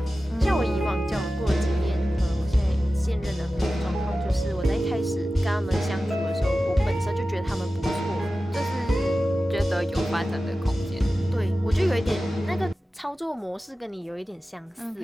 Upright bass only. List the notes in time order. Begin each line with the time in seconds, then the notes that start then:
Already playing: C#2
0.41 C#2
1.12 C#2
1.46 C#2
2.53 C#2
3.23 C#2
3.57 C#2
4.65 F#2
5.35 F#2
5.71 F#2
6.77 F#2
7.47 F#2
7.83 F#2
8.89 F#2
9.59 F#2
9.95 F#2
11.01 F#2
11.72 F#2
12.06 F#2